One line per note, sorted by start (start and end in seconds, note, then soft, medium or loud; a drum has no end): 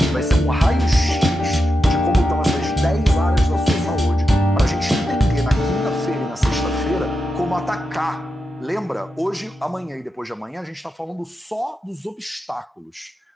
0.00 0.19 D2 medium
0.00 0.17 C3 medium
0.00 0.17 A3 medium
0.00 0.15 D4 medium
0.00 snare medium
0.16 0.61 A3 soft
0.16 0.61 D4 medium
0.31 0.55 D2 medium
0.31 kick medium
0.31 closed hi-hat medium
0.60 1.10 D#2 medium
0.60 1.08 D#3 medium
0.60 1.09 A#3 medium
0.60 1.09 D4 medium
0.60 1.07 G4 medium
0.60 kick medium
0.60 closed hi-hat medium
0.79 snare soft
0.92 kick medium
0.92 closed hi-hat medium
1.09 1.41 A#3 soft
1.09 1.39 D4 soft
1.09 1.38 G4 medium
1.21 1.47 F2 medium
1.21 snare loud
1.21 closed hi-hat medium
1.39 1.83 A#3 soft
1.39 1.84 D4 soft
1.39 1.84 G4 medium
1.53 1.78 D#2 medium
1.53 closed hi-hat medium
1.83 2.15 F2 medium
1.83 2.13 D#3 medium
1.83 2.14 A#3 medium
1.83 2.15 D4 medium
1.83 2.15 G4 medium
1.83 kick medium
1.83 closed hi-hat medium
2.14 2.64 D#2 medium
2.14 2.62 D#3 medium
2.14 2.62 A#3 medium
2.14 2.63 D4 medium
2.14 2.61 G4 medium
2.14 kick medium
2.14 closed hi-hat medium
2.44 snare medium
2.44 closed hi-hat medium
2.62 3.06 A#3 soft
2.62 3.07 D4 soft
2.62 3.06 G4 medium
2.76 3.00 D2 medium
2.76 closed hi-hat medium
3.05 3.55 D#2 medium
3.05 3.53 D#3 medium
3.05 3.54 A#3 medium
3.05 3.53 D4 medium
3.05 3.51 G4 medium
3.05 kick medium
3.05 closed hi-hat medium
3.37 kick medium
3.37 closed hi-hat medium
3.52 3.85 A#3 soft
3.52 3.84 D4 soft
3.52 3.83 G4 soft
3.66 3.92 F2 medium
3.66 snare loud
3.66 closed hi-hat medium
3.84 4.28 A#3 soft
3.84 4.29 D4 medium
3.84 4.28 G4 medium
3.98 4.23 D#2 medium
3.98 closed hi-hat medium
4.28 4.53 G2 medium
4.28 4.57 D#3 medium
4.28 4.59 A#3 medium
4.28 4.60 D4 medium
4.28 4.60 G4 medium
4.28 kick medium
4.28 closed hi-hat medium
4.58 5.08 F2 medium
4.58 5.06 D#3 medium
4.58 5.07 A#3 medium
4.58 5.07 D4 medium
4.58 5.05 G4 medium
4.58 kick medium
4.58 closed hi-hat medium
4.89 snare medium
4.89 closed hi-hat medium
5.06 5.53 A#3 soft
5.06 5.52 D4 soft
5.06 5.51 G4 medium
5.21 5.45 A#1 medium
5.21 kick medium
5.21 closed hi-hat medium
5.37 closed hi-hat soft
5.49 5.69 C2 medium
5.49 6.25 C3 medium
5.49 kick medium
5.49 ride medium
5.53 6.25 D#3 medium
5.53 6.25 A3 medium
5.59 6.25 D4 medium
6.41 9.42 C2 medium
6.41 9.91 C3 medium
6.41 kick medium
6.41 ride medium
6.45 9.95 D#3 medium
6.45 9.98 A3 medium
6.51 10.00 D4 medium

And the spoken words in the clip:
Vai ser um raio-x de como estão essas 10 áreas da sua saúde, para a gente entender na quinta-feira e na sexta-feira como atacar Lembra, hoje, amanhã e depois de amanhã, a gente está falando só dos obstáculos.